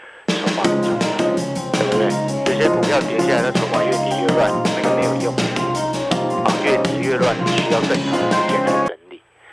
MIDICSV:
0, 0, Header, 1, 6, 480
1, 0, Start_track
1, 0, Tempo, 364964
1, 846, Time_signature, 5, 2, 24, 8
1, 11680, End_track
2, 0, Start_track
2, 0, Title_t, "Analog synth lead"
2, 0, Program_c, 0, 81
2, 10947, Note_on_c, 0, 72, 97
2, 10947, Note_on_c, 0, 79, 97
2, 11399, Note_on_c, 0, 73, 91
2, 11399, Note_on_c, 0, 80, 91
2, 11419, Note_off_c, 0, 72, 0
2, 11419, Note_off_c, 0, 79, 0
2, 11680, Note_off_c, 0, 73, 0
2, 11680, Note_off_c, 0, 80, 0
2, 11680, End_track
3, 0, Start_track
3, 0, Title_t, "Clean electric guitar"
3, 0, Program_c, 1, 27
3, 852, Note_on_c, 1, 61, 76
3, 1047, Note_off_c, 1, 61, 0
3, 1095, Note_on_c, 1, 65, 71
3, 1288, Note_off_c, 1, 65, 0
3, 1327, Note_on_c, 1, 63, 71
3, 1524, Note_off_c, 1, 63, 0
3, 1566, Note_on_c, 1, 61, 65
3, 1763, Note_off_c, 1, 61, 0
3, 1809, Note_on_c, 1, 61, 70
3, 2005, Note_off_c, 1, 61, 0
3, 2046, Note_on_c, 1, 60, 61
3, 2243, Note_off_c, 1, 60, 0
3, 2288, Note_on_c, 1, 60, 75
3, 2483, Note_off_c, 1, 60, 0
3, 2527, Note_on_c, 1, 65, 66
3, 2723, Note_off_c, 1, 65, 0
3, 2763, Note_on_c, 1, 63, 74
3, 2961, Note_off_c, 1, 63, 0
3, 3001, Note_on_c, 1, 61, 59
3, 3199, Note_off_c, 1, 61, 0
3, 3241, Note_on_c, 1, 61, 85
3, 3439, Note_off_c, 1, 61, 0
3, 3482, Note_on_c, 1, 65, 74
3, 3679, Note_off_c, 1, 65, 0
3, 3720, Note_on_c, 1, 63, 77
3, 3918, Note_off_c, 1, 63, 0
3, 3962, Note_on_c, 1, 61, 73
3, 4159, Note_off_c, 1, 61, 0
3, 4199, Note_on_c, 1, 61, 81
3, 4397, Note_off_c, 1, 61, 0
3, 4447, Note_on_c, 1, 60, 69
3, 4642, Note_off_c, 1, 60, 0
3, 4688, Note_on_c, 1, 60, 71
3, 4882, Note_off_c, 1, 60, 0
3, 4921, Note_on_c, 1, 65, 65
3, 5118, Note_off_c, 1, 65, 0
3, 5166, Note_on_c, 1, 63, 79
3, 5361, Note_off_c, 1, 63, 0
3, 5406, Note_on_c, 1, 61, 62
3, 5601, Note_off_c, 1, 61, 0
3, 5644, Note_on_c, 1, 63, 77
3, 5840, Note_off_c, 1, 63, 0
3, 5884, Note_on_c, 1, 65, 72
3, 6080, Note_off_c, 1, 65, 0
3, 6127, Note_on_c, 1, 63, 71
3, 6321, Note_off_c, 1, 63, 0
3, 6361, Note_on_c, 1, 61, 76
3, 6558, Note_off_c, 1, 61, 0
3, 6604, Note_on_c, 1, 61, 81
3, 6799, Note_off_c, 1, 61, 0
3, 6845, Note_on_c, 1, 60, 70
3, 7040, Note_off_c, 1, 60, 0
3, 7091, Note_on_c, 1, 60, 83
3, 7284, Note_off_c, 1, 60, 0
3, 7322, Note_on_c, 1, 65, 72
3, 7518, Note_off_c, 1, 65, 0
3, 7562, Note_on_c, 1, 63, 83
3, 7758, Note_off_c, 1, 63, 0
3, 7805, Note_on_c, 1, 61, 64
3, 8000, Note_off_c, 1, 61, 0
3, 8046, Note_on_c, 1, 63, 83
3, 8241, Note_off_c, 1, 63, 0
3, 8289, Note_on_c, 1, 65, 80
3, 8483, Note_off_c, 1, 65, 0
3, 8524, Note_on_c, 1, 63, 74
3, 8720, Note_off_c, 1, 63, 0
3, 8759, Note_on_c, 1, 61, 70
3, 8957, Note_off_c, 1, 61, 0
3, 9010, Note_on_c, 1, 61, 79
3, 9203, Note_off_c, 1, 61, 0
3, 9256, Note_on_c, 1, 60, 67
3, 9447, Note_off_c, 1, 60, 0
3, 9492, Note_on_c, 1, 60, 77
3, 9685, Note_off_c, 1, 60, 0
3, 9728, Note_on_c, 1, 65, 69
3, 9923, Note_off_c, 1, 65, 0
3, 9977, Note_on_c, 1, 63, 70
3, 10168, Note_off_c, 1, 63, 0
3, 10212, Note_on_c, 1, 61, 59
3, 10406, Note_off_c, 1, 61, 0
3, 10455, Note_on_c, 1, 61, 67
3, 10648, Note_off_c, 1, 61, 0
3, 10685, Note_on_c, 1, 65, 68
3, 10882, Note_off_c, 1, 65, 0
3, 10928, Note_on_c, 1, 63, 61
3, 11124, Note_off_c, 1, 63, 0
3, 11172, Note_on_c, 1, 61, 68
3, 11367, Note_off_c, 1, 61, 0
3, 11410, Note_on_c, 1, 61, 66
3, 11606, Note_off_c, 1, 61, 0
3, 11680, End_track
4, 0, Start_track
4, 0, Title_t, "Grand piano"
4, 0, Program_c, 2, 0
4, 845, Note_on_c, 2, 53, 54
4, 848, Note_on_c, 2, 60, 52
4, 850, Note_on_c, 2, 63, 65
4, 851, Note_on_c, 2, 56, 59
4, 1180, Note_off_c, 2, 53, 0
4, 1182, Note_off_c, 2, 60, 0
4, 1183, Note_off_c, 2, 56, 0
4, 1183, Note_off_c, 2, 63, 0
4, 1564, Note_on_c, 2, 53, 55
4, 1567, Note_on_c, 2, 60, 55
4, 1567, Note_on_c, 2, 63, 72
4, 1568, Note_on_c, 2, 56, 53
4, 1732, Note_off_c, 2, 53, 0
4, 1733, Note_off_c, 2, 60, 0
4, 1733, Note_off_c, 2, 63, 0
4, 1734, Note_off_c, 2, 56, 0
4, 3479, Note_on_c, 2, 56, 59
4, 3479, Note_on_c, 2, 60, 59
4, 3480, Note_on_c, 2, 53, 67
4, 3481, Note_on_c, 2, 63, 74
4, 3648, Note_off_c, 2, 53, 0
4, 3648, Note_off_c, 2, 56, 0
4, 3648, Note_off_c, 2, 60, 0
4, 3649, Note_off_c, 2, 63, 0
4, 4186, Note_on_c, 2, 53, 70
4, 4188, Note_on_c, 2, 56, 59
4, 4194, Note_on_c, 2, 60, 62
4, 4200, Note_on_c, 2, 65, 70
4, 4361, Note_off_c, 2, 53, 0
4, 4362, Note_off_c, 2, 56, 0
4, 4365, Note_off_c, 2, 60, 0
4, 4368, Note_off_c, 2, 65, 0
4, 4923, Note_on_c, 2, 75, 67
4, 5144, Note_off_c, 2, 75, 0
4, 5159, Note_on_c, 2, 77, 65
4, 5382, Note_off_c, 2, 77, 0
4, 5404, Note_on_c, 2, 79, 65
4, 5625, Note_off_c, 2, 79, 0
4, 5636, Note_on_c, 2, 58, 60
4, 5639, Note_on_c, 2, 60, 58
4, 5640, Note_on_c, 2, 55, 62
4, 5642, Note_on_c, 2, 63, 71
4, 5973, Note_off_c, 2, 58, 0
4, 5974, Note_off_c, 2, 60, 0
4, 5975, Note_off_c, 2, 55, 0
4, 5976, Note_off_c, 2, 63, 0
4, 6371, Note_on_c, 2, 55, 67
4, 6371, Note_on_c, 2, 63, 89
4, 6373, Note_on_c, 2, 58, 74
4, 6373, Note_on_c, 2, 60, 70
4, 6700, Note_off_c, 2, 63, 0
4, 6701, Note_off_c, 2, 55, 0
4, 6702, Note_off_c, 2, 58, 0
4, 6702, Note_off_c, 2, 60, 0
4, 8034, Note_on_c, 2, 55, 61
4, 8035, Note_on_c, 2, 60, 53
4, 8036, Note_on_c, 2, 58, 61
4, 8040, Note_on_c, 2, 65, 68
4, 8708, Note_off_c, 2, 55, 0
4, 8709, Note_off_c, 2, 58, 0
4, 8709, Note_off_c, 2, 60, 0
4, 8711, Note_off_c, 2, 65, 0
4, 8754, Note_on_c, 2, 55, 69
4, 8758, Note_on_c, 2, 58, 63
4, 8759, Note_on_c, 2, 63, 77
4, 8761, Note_on_c, 2, 60, 62
4, 8925, Note_off_c, 2, 55, 0
4, 8926, Note_off_c, 2, 58, 0
4, 8927, Note_off_c, 2, 63, 0
4, 8928, Note_off_c, 2, 60, 0
4, 10684, Note_on_c, 2, 60, 60
4, 10689, Note_on_c, 2, 56, 59
4, 10690, Note_on_c, 2, 63, 50
4, 10692, Note_on_c, 2, 65, 63
4, 11357, Note_off_c, 2, 60, 0
4, 11359, Note_off_c, 2, 56, 0
4, 11359, Note_off_c, 2, 63, 0
4, 11360, Note_off_c, 2, 65, 0
4, 11405, Note_on_c, 2, 56, 66
4, 11406, Note_on_c, 2, 63, 66
4, 11409, Note_on_c, 2, 60, 62
4, 11411, Note_on_c, 2, 65, 76
4, 11573, Note_off_c, 2, 56, 0
4, 11573, Note_off_c, 2, 63, 0
4, 11575, Note_off_c, 2, 60, 0
4, 11575, Note_off_c, 2, 65, 0
4, 11680, End_track
5, 0, Start_track
5, 0, Title_t, "Upright bass"
5, 0, Program_c, 3, 32
5, 846, Note_on_c, 3, 37, 96
5, 1031, Note_off_c, 3, 37, 0
5, 1197, Note_on_c, 3, 46, 86
5, 1385, Note_off_c, 3, 46, 0
5, 1568, Note_on_c, 3, 37, 69
5, 1659, Note_off_c, 3, 37, 0
5, 1801, Note_on_c, 3, 49, 80
5, 1987, Note_off_c, 3, 49, 0
5, 2051, Note_on_c, 3, 37, 78
5, 2233, Note_off_c, 3, 37, 0
5, 2293, Note_on_c, 3, 36, 83
5, 2382, Note_off_c, 3, 36, 0
5, 2520, Note_on_c, 3, 37, 74
5, 3076, Note_off_c, 3, 37, 0
5, 3237, Note_on_c, 3, 37, 89
5, 3423, Note_off_c, 3, 37, 0
5, 3593, Note_on_c, 3, 46, 84
5, 3781, Note_off_c, 3, 46, 0
5, 3952, Note_on_c, 3, 37, 67
5, 4048, Note_off_c, 3, 37, 0
5, 4188, Note_on_c, 3, 49, 75
5, 4378, Note_off_c, 3, 49, 0
5, 4439, Note_on_c, 3, 37, 82
5, 4625, Note_off_c, 3, 37, 0
5, 4666, Note_on_c, 3, 36, 78
5, 4764, Note_off_c, 3, 36, 0
5, 4915, Note_on_c, 3, 37, 79
5, 5472, Note_off_c, 3, 37, 0
5, 5639, Note_on_c, 3, 36, 98
5, 5824, Note_off_c, 3, 36, 0
5, 5970, Note_on_c, 3, 46, 88
5, 6166, Note_off_c, 3, 46, 0
5, 6360, Note_on_c, 3, 36, 76
5, 6452, Note_off_c, 3, 36, 0
5, 6578, Note_on_c, 3, 48, 86
5, 6771, Note_off_c, 3, 48, 0
5, 6837, Note_on_c, 3, 36, 78
5, 7023, Note_off_c, 3, 36, 0
5, 7073, Note_on_c, 3, 34, 89
5, 7167, Note_off_c, 3, 34, 0
5, 7316, Note_on_c, 3, 36, 77
5, 7873, Note_off_c, 3, 36, 0
5, 8043, Note_on_c, 3, 36, 96
5, 8226, Note_off_c, 3, 36, 0
5, 8388, Note_on_c, 3, 46, 86
5, 8577, Note_off_c, 3, 46, 0
5, 8747, Note_on_c, 3, 36, 70
5, 8844, Note_off_c, 3, 36, 0
5, 9006, Note_on_c, 3, 48, 76
5, 9189, Note_off_c, 3, 48, 0
5, 9228, Note_on_c, 3, 36, 74
5, 9418, Note_off_c, 3, 36, 0
5, 9461, Note_on_c, 3, 34, 80
5, 9561, Note_off_c, 3, 34, 0
5, 9716, Note_on_c, 3, 36, 78
5, 10274, Note_off_c, 3, 36, 0
5, 10451, Note_on_c, 3, 37, 86
5, 10633, Note_off_c, 3, 37, 0
5, 10793, Note_on_c, 3, 46, 83
5, 10982, Note_off_c, 3, 46, 0
5, 11159, Note_on_c, 3, 37, 70
5, 11254, Note_off_c, 3, 37, 0
5, 11397, Note_on_c, 3, 49, 71
5, 11586, Note_off_c, 3, 49, 0
5, 11632, Note_on_c, 3, 37, 74
5, 11680, Note_off_c, 3, 37, 0
5, 11680, End_track
6, 0, Start_track
6, 0, Title_t, "Drums"
6, 374, Note_on_c, 9, 38, 66
6, 505, Note_off_c, 9, 38, 0
6, 610, Note_on_c, 9, 38, 73
6, 742, Note_off_c, 9, 38, 0
6, 848, Note_on_c, 9, 36, 95
6, 849, Note_on_c, 9, 42, 75
6, 980, Note_off_c, 9, 36, 0
6, 980, Note_off_c, 9, 42, 0
6, 1087, Note_on_c, 9, 38, 29
6, 1087, Note_on_c, 9, 42, 56
6, 1218, Note_off_c, 9, 38, 0
6, 1218, Note_off_c, 9, 42, 0
6, 1327, Note_on_c, 9, 38, 109
6, 1327, Note_on_c, 9, 42, 76
6, 1458, Note_off_c, 9, 38, 0
6, 1458, Note_off_c, 9, 42, 0
6, 1560, Note_on_c, 9, 42, 53
6, 1565, Note_on_c, 9, 36, 65
6, 1692, Note_off_c, 9, 42, 0
6, 1697, Note_off_c, 9, 36, 0
6, 1803, Note_on_c, 9, 42, 80
6, 1934, Note_off_c, 9, 42, 0
6, 2044, Note_on_c, 9, 42, 60
6, 2176, Note_off_c, 9, 42, 0
6, 2283, Note_on_c, 9, 38, 101
6, 2283, Note_on_c, 9, 42, 77
6, 2415, Note_off_c, 9, 38, 0
6, 2415, Note_off_c, 9, 42, 0
6, 2523, Note_on_c, 9, 36, 69
6, 2525, Note_on_c, 9, 42, 56
6, 2654, Note_off_c, 9, 36, 0
6, 2656, Note_off_c, 9, 42, 0
6, 2762, Note_on_c, 9, 42, 77
6, 2894, Note_off_c, 9, 42, 0
6, 3002, Note_on_c, 9, 42, 50
6, 3133, Note_off_c, 9, 42, 0
6, 3239, Note_on_c, 9, 36, 101
6, 3241, Note_on_c, 9, 42, 71
6, 3371, Note_off_c, 9, 36, 0
6, 3373, Note_off_c, 9, 42, 0
6, 3478, Note_on_c, 9, 42, 48
6, 3609, Note_off_c, 9, 42, 0
6, 3719, Note_on_c, 9, 38, 101
6, 3719, Note_on_c, 9, 42, 77
6, 3850, Note_off_c, 9, 38, 0
6, 3850, Note_off_c, 9, 42, 0
6, 3959, Note_on_c, 9, 36, 64
6, 3961, Note_on_c, 9, 42, 54
6, 4090, Note_off_c, 9, 36, 0
6, 4093, Note_off_c, 9, 42, 0
6, 4197, Note_on_c, 9, 42, 72
6, 4329, Note_off_c, 9, 42, 0
6, 4441, Note_on_c, 9, 42, 56
6, 4572, Note_off_c, 9, 42, 0
6, 4673, Note_on_c, 9, 38, 106
6, 4673, Note_on_c, 9, 42, 75
6, 4805, Note_off_c, 9, 38, 0
6, 4805, Note_off_c, 9, 42, 0
6, 4913, Note_on_c, 9, 38, 34
6, 4913, Note_on_c, 9, 42, 54
6, 4918, Note_on_c, 9, 36, 69
6, 5045, Note_off_c, 9, 38, 0
6, 5045, Note_off_c, 9, 42, 0
6, 5049, Note_off_c, 9, 36, 0
6, 5157, Note_on_c, 9, 42, 83
6, 5288, Note_off_c, 9, 42, 0
6, 5401, Note_on_c, 9, 42, 53
6, 5532, Note_off_c, 9, 42, 0
6, 5635, Note_on_c, 9, 42, 71
6, 5638, Note_on_c, 9, 36, 99
6, 5767, Note_off_c, 9, 42, 0
6, 5769, Note_off_c, 9, 36, 0
6, 5877, Note_on_c, 9, 42, 59
6, 6009, Note_off_c, 9, 42, 0
6, 6116, Note_on_c, 9, 38, 108
6, 6116, Note_on_c, 9, 42, 78
6, 6248, Note_off_c, 9, 38, 0
6, 6248, Note_off_c, 9, 42, 0
6, 6360, Note_on_c, 9, 36, 67
6, 6365, Note_on_c, 9, 42, 64
6, 6492, Note_off_c, 9, 36, 0
6, 6496, Note_off_c, 9, 42, 0
6, 6605, Note_on_c, 9, 42, 75
6, 6737, Note_off_c, 9, 42, 0
6, 6841, Note_on_c, 9, 42, 64
6, 6973, Note_off_c, 9, 42, 0
6, 7075, Note_on_c, 9, 38, 97
6, 7075, Note_on_c, 9, 42, 68
6, 7207, Note_off_c, 9, 38, 0
6, 7207, Note_off_c, 9, 42, 0
6, 7316, Note_on_c, 9, 42, 53
6, 7318, Note_on_c, 9, 36, 72
6, 7448, Note_off_c, 9, 42, 0
6, 7449, Note_off_c, 9, 36, 0
6, 7560, Note_on_c, 9, 42, 78
6, 7691, Note_off_c, 9, 42, 0
6, 7801, Note_on_c, 9, 38, 28
6, 7801, Note_on_c, 9, 42, 49
6, 7933, Note_off_c, 9, 38, 0
6, 7933, Note_off_c, 9, 42, 0
6, 8042, Note_on_c, 9, 36, 101
6, 8047, Note_on_c, 9, 42, 76
6, 8174, Note_off_c, 9, 36, 0
6, 8179, Note_off_c, 9, 42, 0
6, 8286, Note_on_c, 9, 42, 48
6, 8418, Note_off_c, 9, 42, 0
6, 8526, Note_on_c, 9, 38, 111
6, 8526, Note_on_c, 9, 42, 74
6, 8658, Note_off_c, 9, 38, 0
6, 8658, Note_off_c, 9, 42, 0
6, 8769, Note_on_c, 9, 42, 58
6, 8901, Note_off_c, 9, 42, 0
6, 9004, Note_on_c, 9, 42, 75
6, 9005, Note_on_c, 9, 36, 107
6, 9135, Note_off_c, 9, 42, 0
6, 9137, Note_off_c, 9, 36, 0
6, 9246, Note_on_c, 9, 42, 61
6, 9377, Note_off_c, 9, 42, 0
6, 9489, Note_on_c, 9, 38, 58
6, 9621, Note_off_c, 9, 38, 0
6, 9811, Note_on_c, 9, 38, 73
6, 9942, Note_off_c, 9, 38, 0
6, 9969, Note_on_c, 9, 36, 99
6, 9970, Note_on_c, 9, 38, 64
6, 10100, Note_off_c, 9, 36, 0
6, 10102, Note_off_c, 9, 38, 0
6, 10134, Note_on_c, 9, 38, 84
6, 10265, Note_off_c, 9, 38, 0
6, 10294, Note_on_c, 9, 38, 72
6, 10425, Note_off_c, 9, 38, 0
6, 10448, Note_on_c, 9, 36, 92
6, 10449, Note_on_c, 9, 49, 82
6, 10580, Note_off_c, 9, 36, 0
6, 10581, Note_off_c, 9, 49, 0
6, 10698, Note_on_c, 9, 42, 51
6, 10829, Note_off_c, 9, 42, 0
6, 10932, Note_on_c, 9, 38, 96
6, 10932, Note_on_c, 9, 42, 81
6, 11063, Note_off_c, 9, 38, 0
6, 11063, Note_off_c, 9, 42, 0
6, 11167, Note_on_c, 9, 36, 67
6, 11172, Note_on_c, 9, 42, 58
6, 11299, Note_off_c, 9, 36, 0
6, 11303, Note_off_c, 9, 42, 0
6, 11406, Note_on_c, 9, 38, 29
6, 11406, Note_on_c, 9, 42, 66
6, 11537, Note_off_c, 9, 38, 0
6, 11537, Note_off_c, 9, 42, 0
6, 11680, End_track
0, 0, End_of_file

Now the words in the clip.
筹码很重要，嗯对不对？对有些股票跌下来，它筹码越跌越乱，那个没有用啊。嗯啊，越跌越乱，你需要更长的时间来整理。